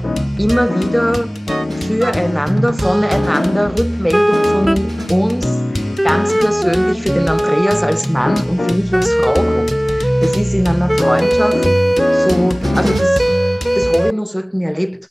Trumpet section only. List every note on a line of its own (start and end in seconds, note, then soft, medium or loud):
0.49 0.99 B4 medium
0.49 0.99 C#5 medium
0.49 0.99 D#5 medium
1.48 1.62 F#4 medium
1.48 1.62 A4 medium
1.48 1.62 C#5 medium
1.48 1.62 D#5 medium
2.01 2.09 F#4 medium
2.01 2.09 G#4 medium
2.01 2.09 C5 medium
2.01 2.09 E5 medium